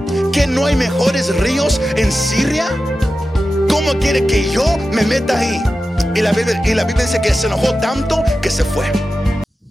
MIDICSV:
0, 0, Header, 1, 6, 480
1, 0, Start_track
1, 0, Key_signature, -1, "major"
1, 0, Tempo, 656455
1, 290, Time_signature, 4, 2, 24, 8
1, 6900, End_track
2, 0, Start_track
2, 0, Title_t, "Soft synth lead"
2, 0, Program_c, 0, 80
2, 60, Note_on_c, 0, 67, 98
2, 297, Note_on_c, 0, 69, 99
2, 308, Note_off_c, 0, 67, 0
2, 666, Note_on_c, 0, 72, 99
2, 677, Note_off_c, 0, 69, 0
2, 1016, Note_on_c, 0, 74, 95
2, 1027, Note_off_c, 0, 72, 0
2, 1261, Note_on_c, 0, 72, 98
2, 1272, Note_off_c, 0, 74, 0
2, 1497, Note_off_c, 0, 72, 0
2, 1506, Note_on_c, 0, 72, 107
2, 2222, Note_on_c, 0, 70, 103
2, 2233, Note_off_c, 0, 72, 0
2, 2456, Note_on_c, 0, 67, 104
2, 2467, Note_off_c, 0, 70, 0
2, 3901, Note_on_c, 0, 79, 123
2, 3912, Note_off_c, 0, 67, 0
2, 4136, Note_off_c, 0, 79, 0
2, 4139, Note_on_c, 0, 77, 107
2, 4489, Note_on_c, 0, 79, 106
2, 4500, Note_off_c, 0, 77, 0
2, 4855, Note_on_c, 0, 77, 101
2, 4866, Note_off_c, 0, 79, 0
2, 5091, Note_on_c, 0, 76, 120
2, 5102, Note_off_c, 0, 77, 0
2, 5570, Note_off_c, 0, 76, 0
2, 5578, Note_on_c, 0, 76, 108
2, 6060, Note_on_c, 0, 74, 98
2, 6071, Note_off_c, 0, 76, 0
2, 6900, Note_off_c, 0, 74, 0
2, 6900, End_track
3, 0, Start_track
3, 0, Title_t, "String section"
3, 0, Program_c, 1, 48
3, 49, Note_on_c, 1, 52, 70
3, 51, Note_on_c, 1, 64, 68
3, 54, Note_on_c, 1, 69, 83
3, 2191, Note_off_c, 1, 52, 0
3, 2191, Note_off_c, 1, 64, 0
3, 2193, Note_off_c, 1, 69, 0
3, 2207, Note_on_c, 1, 50, 74
3, 2207, Note_on_c, 1, 62, 71
3, 2207, Note_on_c, 1, 67, 89
3, 4110, Note_off_c, 1, 50, 0
3, 4110, Note_off_c, 1, 62, 0
3, 4110, Note_off_c, 1, 67, 0
3, 4134, Note_on_c, 1, 60, 71
3, 4137, Note_on_c, 1, 69, 86
3, 4141, Note_on_c, 1, 52, 79
3, 6032, Note_off_c, 1, 60, 0
3, 6033, Note_off_c, 1, 69, 0
3, 6035, Note_off_c, 1, 52, 0
3, 6052, Note_on_c, 1, 55, 74
3, 6052, Note_on_c, 1, 70, 85
3, 6053, Note_on_c, 1, 65, 68
3, 6900, Note_off_c, 1, 55, 0
3, 6900, Note_off_c, 1, 65, 0
3, 6900, Note_off_c, 1, 70, 0
3, 6900, End_track
4, 0, Start_track
4, 0, Title_t, "Clean electric guitar"
4, 0, Program_c, 2, 27
4, 0, Note_on_c, 2, 50, 63
4, 0, Note_on_c, 2, 53, 55
4, 0, Note_on_c, 2, 58, 67
4, 0, Note_on_c, 2, 62, 59
4, 54, Note_on_c, 2, 41, 82
4, 98, Note_off_c, 2, 62, 0
4, 99, Note_off_c, 2, 50, 0
4, 100, Note_off_c, 2, 58, 0
4, 282, Note_off_c, 2, 41, 0
4, 291, Note_on_c, 2, 41, 84
4, 524, Note_off_c, 2, 53, 0
4, 527, Note_on_c, 2, 52, 63
4, 770, Note_on_c, 2, 60, 62
4, 1015, Note_on_c, 2, 57, 59
4, 1258, Note_on_c, 2, 48, 71
4, 1489, Note_off_c, 2, 60, 0
4, 1497, Note_on_c, 2, 60, 60
4, 1732, Note_off_c, 2, 57, 0
4, 1740, Note_on_c, 2, 57, 70
4, 1970, Note_off_c, 2, 52, 0
4, 1978, Note_on_c, 2, 52, 63
4, 2213, Note_off_c, 2, 41, 0
4, 2216, Note_off_c, 2, 48, 0
4, 2263, Note_off_c, 2, 52, 0
4, 2263, Note_off_c, 2, 60, 0
4, 2265, Note_off_c, 2, 57, 0
4, 2454, Note_on_c, 2, 55, 64
4, 2693, Note_on_c, 2, 60, 66
4, 2822, Note_off_c, 2, 60, 0
4, 2822, Note_on_c, 2, 62, 62
4, 2937, Note_on_c, 2, 58, 66
4, 3167, Note_off_c, 2, 55, 0
4, 3175, Note_on_c, 2, 55, 63
4, 3405, Note_off_c, 2, 62, 0
4, 3414, Note_on_c, 2, 62, 63
4, 3648, Note_off_c, 2, 58, 0
4, 3657, Note_on_c, 2, 58, 60
4, 3891, Note_off_c, 2, 55, 0
4, 3900, Note_on_c, 2, 55, 57
4, 4181, Note_off_c, 2, 62, 0
4, 4182, Note_off_c, 2, 58, 0
4, 4184, Note_off_c, 2, 55, 0
4, 4378, Note_on_c, 2, 52, 64
4, 4624, Note_on_c, 2, 60, 58
4, 4861, Note_on_c, 2, 57, 63
4, 5098, Note_on_c, 2, 48, 72
4, 5329, Note_off_c, 2, 60, 0
4, 5337, Note_on_c, 2, 60, 65
4, 5562, Note_off_c, 2, 57, 0
4, 5571, Note_on_c, 2, 57, 68
4, 5803, Note_off_c, 2, 52, 0
4, 5812, Note_on_c, 2, 52, 60
4, 6046, Note_on_c, 2, 43, 88
4, 6098, Note_off_c, 2, 57, 0
4, 6099, Note_off_c, 2, 52, 0
4, 6101, Note_off_c, 2, 48, 0
4, 6101, Note_off_c, 2, 60, 0
4, 6289, Note_on_c, 2, 53, 56
4, 6534, Note_on_c, 2, 62, 69
4, 6769, Note_on_c, 2, 58, 62
4, 6900, Note_off_c, 2, 43, 0
4, 6900, Note_off_c, 2, 53, 0
4, 6900, Note_off_c, 2, 58, 0
4, 6900, Note_off_c, 2, 62, 0
4, 6900, End_track
5, 0, Start_track
5, 0, Title_t, "Analog synth bass"
5, 0, Program_c, 3, 38
5, 55, Note_on_c, 3, 41, 98
5, 1246, Note_on_c, 3, 38, 94
5, 1257, Note_off_c, 3, 41, 0
5, 1489, Note_on_c, 3, 36, 105
5, 1500, Note_off_c, 3, 38, 0
5, 1874, Note_off_c, 3, 36, 0
5, 1973, Note_on_c, 3, 38, 81
5, 2165, Note_off_c, 3, 38, 0
5, 2210, Note_on_c, 3, 39, 115
5, 3142, Note_off_c, 3, 39, 0
5, 3168, Note_on_c, 3, 34, 90
5, 3362, Note_off_c, 3, 34, 0
5, 3412, Note_on_c, 3, 38, 93
5, 3604, Note_off_c, 3, 38, 0
5, 3655, Note_on_c, 3, 39, 100
5, 3846, Note_off_c, 3, 39, 0
5, 3897, Note_on_c, 3, 40, 105
5, 4087, Note_off_c, 3, 40, 0
5, 4133, Note_on_c, 3, 41, 124
5, 5062, Note_off_c, 3, 41, 0
5, 5090, Note_on_c, 3, 40, 99
5, 5282, Note_off_c, 3, 40, 0
5, 5330, Note_on_c, 3, 36, 99
5, 5714, Note_off_c, 3, 36, 0
5, 5813, Note_on_c, 3, 30, 97
5, 6003, Note_off_c, 3, 30, 0
5, 6052, Note_on_c, 3, 31, 123
5, 6900, Note_off_c, 3, 31, 0
5, 6900, End_track
6, 0, Start_track
6, 0, Title_t, "Drums"
6, 50, Note_on_c, 9, 42, 70
6, 123, Note_off_c, 9, 42, 0
6, 171, Note_on_c, 9, 82, 46
6, 244, Note_off_c, 9, 82, 0
6, 287, Note_on_c, 9, 82, 64
6, 289, Note_on_c, 9, 36, 119
6, 291, Note_on_c, 9, 42, 78
6, 360, Note_off_c, 9, 82, 0
6, 362, Note_off_c, 9, 36, 0
6, 364, Note_off_c, 9, 42, 0
6, 413, Note_on_c, 9, 82, 40
6, 486, Note_off_c, 9, 82, 0
6, 529, Note_on_c, 9, 36, 98
6, 529, Note_on_c, 9, 42, 61
6, 602, Note_off_c, 9, 36, 0
6, 602, Note_off_c, 9, 42, 0
6, 651, Note_on_c, 9, 82, 54
6, 724, Note_off_c, 9, 82, 0
6, 766, Note_on_c, 9, 82, 67
6, 773, Note_on_c, 9, 42, 89
6, 780, Note_on_c, 9, 38, 113
6, 839, Note_off_c, 9, 82, 0
6, 846, Note_off_c, 9, 42, 0
6, 853, Note_off_c, 9, 38, 0
6, 891, Note_on_c, 9, 82, 42
6, 965, Note_off_c, 9, 82, 0
6, 1005, Note_on_c, 9, 82, 45
6, 1006, Note_on_c, 9, 42, 68
6, 1013, Note_on_c, 9, 36, 83
6, 1078, Note_off_c, 9, 82, 0
6, 1079, Note_off_c, 9, 42, 0
6, 1086, Note_off_c, 9, 36, 0
6, 1130, Note_on_c, 9, 82, 47
6, 1203, Note_off_c, 9, 82, 0
6, 1246, Note_on_c, 9, 36, 94
6, 1250, Note_on_c, 9, 82, 60
6, 1252, Note_on_c, 9, 42, 96
6, 1319, Note_off_c, 9, 36, 0
6, 1323, Note_off_c, 9, 82, 0
6, 1325, Note_off_c, 9, 42, 0
6, 1360, Note_on_c, 9, 82, 54
6, 1433, Note_off_c, 9, 82, 0
6, 1484, Note_on_c, 9, 82, 48
6, 1489, Note_on_c, 9, 36, 107
6, 1491, Note_on_c, 9, 42, 95
6, 1557, Note_off_c, 9, 82, 0
6, 1562, Note_off_c, 9, 36, 0
6, 1565, Note_off_c, 9, 42, 0
6, 1603, Note_on_c, 9, 82, 39
6, 1676, Note_off_c, 9, 82, 0
6, 1726, Note_on_c, 9, 42, 85
6, 1726, Note_on_c, 9, 82, 61
6, 1742, Note_on_c, 9, 38, 104
6, 1799, Note_off_c, 9, 42, 0
6, 1799, Note_off_c, 9, 82, 0
6, 1815, Note_off_c, 9, 38, 0
6, 1839, Note_on_c, 9, 82, 55
6, 1912, Note_off_c, 9, 82, 0
6, 1970, Note_on_c, 9, 42, 76
6, 2043, Note_off_c, 9, 42, 0
6, 2086, Note_on_c, 9, 82, 45
6, 2159, Note_off_c, 9, 82, 0
6, 2194, Note_on_c, 9, 82, 64
6, 2210, Note_on_c, 9, 36, 117
6, 2210, Note_on_c, 9, 42, 84
6, 2267, Note_off_c, 9, 82, 0
6, 2283, Note_off_c, 9, 36, 0
6, 2283, Note_off_c, 9, 42, 0
6, 2325, Note_on_c, 9, 82, 39
6, 2343, Note_on_c, 9, 38, 33
6, 2398, Note_off_c, 9, 82, 0
6, 2416, Note_off_c, 9, 38, 0
6, 2452, Note_on_c, 9, 36, 92
6, 2454, Note_on_c, 9, 42, 62
6, 2525, Note_off_c, 9, 36, 0
6, 2528, Note_off_c, 9, 42, 0
6, 2569, Note_on_c, 9, 82, 58
6, 2642, Note_off_c, 9, 82, 0
6, 2690, Note_on_c, 9, 82, 66
6, 2696, Note_on_c, 9, 42, 92
6, 2702, Note_on_c, 9, 38, 112
6, 2763, Note_off_c, 9, 82, 0
6, 2769, Note_off_c, 9, 42, 0
6, 2776, Note_off_c, 9, 38, 0
6, 2813, Note_on_c, 9, 82, 42
6, 2886, Note_off_c, 9, 82, 0
6, 2926, Note_on_c, 9, 42, 66
6, 2928, Note_on_c, 9, 82, 50
6, 2935, Note_on_c, 9, 36, 80
6, 2999, Note_off_c, 9, 42, 0
6, 3001, Note_off_c, 9, 82, 0
6, 3008, Note_off_c, 9, 36, 0
6, 3050, Note_on_c, 9, 82, 47
6, 3123, Note_off_c, 9, 82, 0
6, 3168, Note_on_c, 9, 36, 84
6, 3171, Note_on_c, 9, 42, 84
6, 3180, Note_on_c, 9, 82, 66
6, 3241, Note_off_c, 9, 36, 0
6, 3244, Note_off_c, 9, 42, 0
6, 3253, Note_off_c, 9, 82, 0
6, 3293, Note_on_c, 9, 82, 53
6, 3366, Note_off_c, 9, 82, 0
6, 3410, Note_on_c, 9, 42, 97
6, 3411, Note_on_c, 9, 36, 101
6, 3418, Note_on_c, 9, 82, 48
6, 3483, Note_off_c, 9, 42, 0
6, 3485, Note_off_c, 9, 36, 0
6, 3491, Note_off_c, 9, 82, 0
6, 3535, Note_on_c, 9, 82, 40
6, 3608, Note_off_c, 9, 82, 0
6, 3647, Note_on_c, 9, 42, 86
6, 3660, Note_on_c, 9, 82, 60
6, 3663, Note_on_c, 9, 38, 91
6, 3720, Note_off_c, 9, 42, 0
6, 3733, Note_off_c, 9, 82, 0
6, 3736, Note_off_c, 9, 38, 0
6, 3776, Note_on_c, 9, 82, 51
6, 3849, Note_off_c, 9, 82, 0
6, 3893, Note_on_c, 9, 46, 53
6, 3966, Note_off_c, 9, 46, 0
6, 4017, Note_on_c, 9, 82, 43
6, 4090, Note_off_c, 9, 82, 0
6, 4129, Note_on_c, 9, 82, 64
6, 4131, Note_on_c, 9, 42, 81
6, 4133, Note_on_c, 9, 36, 100
6, 4203, Note_off_c, 9, 82, 0
6, 4205, Note_off_c, 9, 42, 0
6, 4206, Note_off_c, 9, 36, 0
6, 4262, Note_on_c, 9, 82, 41
6, 4335, Note_off_c, 9, 82, 0
6, 4372, Note_on_c, 9, 36, 87
6, 4373, Note_on_c, 9, 42, 58
6, 4445, Note_off_c, 9, 36, 0
6, 4446, Note_off_c, 9, 42, 0
6, 4496, Note_on_c, 9, 82, 58
6, 4569, Note_off_c, 9, 82, 0
6, 4616, Note_on_c, 9, 42, 92
6, 4616, Note_on_c, 9, 82, 67
6, 4622, Note_on_c, 9, 38, 108
6, 4689, Note_off_c, 9, 42, 0
6, 4689, Note_off_c, 9, 82, 0
6, 4695, Note_off_c, 9, 38, 0
6, 4742, Note_on_c, 9, 82, 44
6, 4815, Note_off_c, 9, 82, 0
6, 4846, Note_on_c, 9, 42, 63
6, 4855, Note_on_c, 9, 36, 87
6, 4857, Note_on_c, 9, 82, 49
6, 4920, Note_off_c, 9, 42, 0
6, 4928, Note_off_c, 9, 36, 0
6, 4930, Note_off_c, 9, 82, 0
6, 4978, Note_on_c, 9, 82, 44
6, 5051, Note_off_c, 9, 82, 0
6, 5089, Note_on_c, 9, 36, 90
6, 5092, Note_on_c, 9, 42, 80
6, 5106, Note_on_c, 9, 82, 61
6, 5162, Note_off_c, 9, 36, 0
6, 5165, Note_off_c, 9, 42, 0
6, 5179, Note_off_c, 9, 82, 0
6, 5218, Note_on_c, 9, 82, 51
6, 5291, Note_off_c, 9, 82, 0
6, 5331, Note_on_c, 9, 36, 98
6, 5333, Note_on_c, 9, 42, 97
6, 5339, Note_on_c, 9, 82, 48
6, 5404, Note_off_c, 9, 36, 0
6, 5406, Note_off_c, 9, 42, 0
6, 5413, Note_off_c, 9, 82, 0
6, 5457, Note_on_c, 9, 82, 41
6, 5530, Note_off_c, 9, 82, 0
6, 5568, Note_on_c, 9, 42, 81
6, 5582, Note_on_c, 9, 82, 67
6, 5584, Note_on_c, 9, 38, 95
6, 5641, Note_off_c, 9, 42, 0
6, 5656, Note_off_c, 9, 82, 0
6, 5657, Note_off_c, 9, 38, 0
6, 5696, Note_on_c, 9, 82, 52
6, 5769, Note_off_c, 9, 82, 0
6, 5807, Note_on_c, 9, 42, 78
6, 5881, Note_off_c, 9, 42, 0
6, 5931, Note_on_c, 9, 82, 47
6, 6004, Note_off_c, 9, 82, 0
6, 6049, Note_on_c, 9, 82, 59
6, 6050, Note_on_c, 9, 36, 113
6, 6051, Note_on_c, 9, 42, 82
6, 6122, Note_off_c, 9, 82, 0
6, 6123, Note_off_c, 9, 36, 0
6, 6124, Note_off_c, 9, 42, 0
6, 6177, Note_on_c, 9, 82, 45
6, 6250, Note_off_c, 9, 82, 0
6, 6290, Note_on_c, 9, 36, 83
6, 6294, Note_on_c, 9, 42, 61
6, 6363, Note_off_c, 9, 36, 0
6, 6367, Note_off_c, 9, 42, 0
6, 6416, Note_on_c, 9, 82, 55
6, 6489, Note_off_c, 9, 82, 0
6, 6532, Note_on_c, 9, 82, 65
6, 6534, Note_on_c, 9, 42, 84
6, 6541, Note_on_c, 9, 38, 115
6, 6605, Note_off_c, 9, 82, 0
6, 6607, Note_off_c, 9, 42, 0
6, 6614, Note_off_c, 9, 38, 0
6, 6661, Note_on_c, 9, 82, 42
6, 6734, Note_off_c, 9, 82, 0
6, 6766, Note_on_c, 9, 42, 61
6, 6767, Note_on_c, 9, 82, 51
6, 6771, Note_on_c, 9, 36, 88
6, 6840, Note_off_c, 9, 42, 0
6, 6840, Note_off_c, 9, 82, 0
6, 6844, Note_off_c, 9, 36, 0
6, 6900, End_track
0, 0, End_of_file